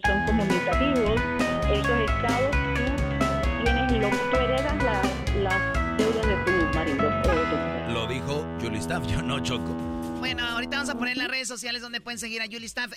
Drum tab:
CC |----------------|----------------|----------------|--------------x-|
RD |x-x-x-x-x-x-x-x-|x-x-x-x-x-x-x-x-|x-x-x-x-x-x-x-x-|x-x-x-x-x-x-----|
SD |---oo-------o--o|----o-------o---|---oo------oo---|----oo-----o----|
T1 |----------------|----------------|----------------|------------o---|
BD |o-o---o--oo---o-|--o---o--oo---o-|o-o---o--oo---o-|--o---o--oo---o-|

CC |----------------|----------------|
RD |----------------|----------------|
SD |----------------|----------------|
T1 |----------------|----------------|
BD |----------------|----------------|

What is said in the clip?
son comunitativos, esos estados tú tienes, lo, tú heredas las, las deudas de tu marido o de tu mujer. Lo dijo Julie Staff, yo no choco. Bueno, ahorita vamos a poner las redes sociales donde pueden seguir a Julie Staff.